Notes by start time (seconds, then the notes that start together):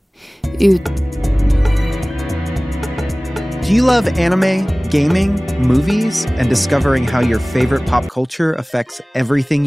0.44 C#2 C#3 E3 B3 D#4 E4 C#5, kick, shaker
0.59 shaker
0.71 shaker
0.85 C#2 C#3 B3 D#4 E4 B4, cross-stick, shaker
0.97 kick, shaker
1.12 shaker
1.23 B1 C#3 B3 D#4 E4 C#5, shaker
1.39 shaker
1.50 C#3 B3 D#4 E4 C#5, kick, shaker
1.65 cross-stick, shaker
1.76 shaker
1.92 C#3 B3 D#4 E4 C#5, shaker
2.03 C#2, kick, shaker
2.18 C#3 B3 D#4 E4 C#5, shaker
2.29 E2, shaker
2.46 shaker
2.56 C#2 C#3 B3 D#4 E4 C#5, kick, shaker
2.72 shaker
2.83 cross-stick, shaker
2.98 C#2 C#3 B3 D#4 E4 D#5, cross-stick, shaker
3.09 kick, shaker
3.25 shaker
3.36 B1 C#3 B3 D#4 E4 D#5, cross-stick, shaker
3.52 shaker
3.62 C#2 C#3 B3 D#4 E4 B4, kick, shaker
3.78 shaker
3.89 cross-stick, shaker
4.04 E2 C#3 B3 D#4 E4 C#5, shaker
4.15 E5 C#6, kick, shaker
4.31 D#5 B5, shaker
4.42 B4 G#5, cross-stick, shaker
4.58 G#4 E5, shaker
4.68 E2 E3 G3 B3 D4 F#4 G4 D5, kick, shaker
4.84 shaker
4.95 shaker
5.10 E2 E3 B3 F#4 G4 D5, cross-stick, shaker
5.22 kick, shaker
5.37 shaker
5.48 D2 E3 B3 F#4 G4 D5, shaker
5.63 shaker
5.74 E3 B3 F#4 G4 D5, kick, shaker
5.90 cross-stick, shaker
6.01 shaker
6.17 E3 B3 F#4 G4 A4, shaker
6.27 E2, kick, shaker
6.43 E3 B3 F#4 G4 D5, shaker
6.54 F#2, shaker
6.70 shaker
6.81 E2 E3 B3 F#4 G4 C#5, kick, shaker
6.96 shaker
7.07 cross-stick, shaker
7.22 E2 E3 B3 F#4 G4 E5, cross-stick, shaker
7.34 kick, shaker
7.49 shaker
7.60 D2 E3 B3 F#4 G4 C#5, cross-stick, shaker
7.76 shaker
7.87 E2 E3 B3 F#4 G4 E5, kick, shaker
8.03 shaker